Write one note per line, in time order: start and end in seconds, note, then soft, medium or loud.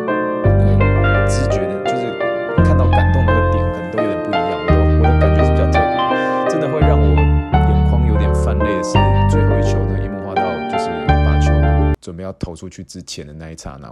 0.00 0.41 F#3 medium
0.00 0.47 A3 medium
0.00 0.11 F#4 medium
0.00 0.44 D5 medium
0.08 0.42 D#4 medium
0.08 0.44 F#4 soft
0.08 0.45 C5 medium
0.44 1.55 G1 medium
0.44 2.53 G3 medium
0.44 0.78 F4 medium
0.44 0.81 D5 medium
0.80 0.98 D4 soft
0.80 0.98 A#4 medium
0.80 2.06 C5 soft
0.96 1.14 F4 medium
0.96 1.13 D5 medium
1.04 2.26 F5 soft
1.14 1.85 F4 soft
1.14 1.51 G4 soft
1.14 1.85 A#4 soft
1.14 1.41 D5 medium
1.42 1.50 D5 medium
1.50 1.85 G4 medium
1.50 1.87 D#5 medium
1.86 2.22 F4 soft
1.86 2.55 G4 soft
1.86 2.47 A#4 soft
1.86 2.23 F5 medium
2.20 2.49 F4 medium
2.20 2.51 D5 medium
2.49 2.57 A#4 medium
2.58 3.67 F1 medium
2.58 4.66 F3 medium
2.58 3.25 D#4 medium
2.58 3.26 C5 medium
2.93 4.18 A5 medium
3.28 3.96 D#4 soft
3.28 3.96 F4 soft
3.28 3.97 A4 soft
3.28 3.95 C5 medium
3.98 4.67 D#4 soft
3.98 4.67 F4 soft
3.98 4.33 A4 soft
3.98 4.35 D#5 medium
4.33 4.67 A4 medium
4.33 4.70 F5 medium
4.68 5.79 D#2 loud
4.68 6.78 D#3 medium
4.68 5.03 G4 medium
4.68 5.05 D#5 medium
5.04 5.22 A#4 medium
5.04 5.23 G5 medium
5.21 5.39 G4 medium
5.21 5.38 D#5 medium
5.39 6.09 C4 soft
5.39 6.09 D#4 soft
5.39 5.73 G4 medium
5.39 6.09 A#4 medium
5.39 5.76 D#5 medium
5.74 6.09 F4 medium
5.74 6.11 D5 medium
5.74 7.01 G5 medium
5.99 7.17 C6 soft
6.10 6.79 C4 soft
6.10 6.79 D#4 soft
6.10 6.80 A#4 soft
6.10 6.47 C5 medium
6.46 6.80 G4 medium
6.46 6.83 D#5 medium
6.81 7.36 D2 medium
6.81 7.50 D3 medium
6.81 7.49 A4 medium
6.81 7.55 F5 medium
7.18 7.84 A5 soft
7.52 8.63 D2 medium
7.52 8.90 F#3 medium
7.52 8.13 A4 medium
7.52 8.19 F#5 medium
8.15 8.23 C5 medium
8.23 8.92 F#4 soft
8.23 8.93 A4 soft
8.23 8.92 D5 soft
8.60 8.93 D#4 soft
8.60 8.96 C5 medium
8.94 10.05 G1 medium
8.94 11.04 G3 medium
8.94 9.29 G4 medium
8.94 9.29 D5 medium
8.94 10.21 A#5 medium
9.32 9.48 D4 soft
9.32 9.50 A#4 medium
9.51 9.82 F4 soft
9.51 9.83 D5 medium
9.65 10.34 G4 soft
9.65 10.35 A#4 soft
10.36 11.05 A#3 soft
10.36 11.05 G4 soft
10.36 10.71 A#4 medium
10.36 10.73 G5 medium
10.73 11.06 A4 medium
10.73 11.09 F5 medium
11.07 11.95 D2 medium
11.07 11.95 D3 medium
11.07 11.42 D5 medium
11.07 11.45 G5 medium
11.46 11.61 F4 soft
11.46 11.63 D5 medium
11.63 11.78 A4 medium
11.63 11.95 F5 medium
11.78 11.95 D4 soft
11.78 11.95 G4 soft
11.78 11.95 A4 soft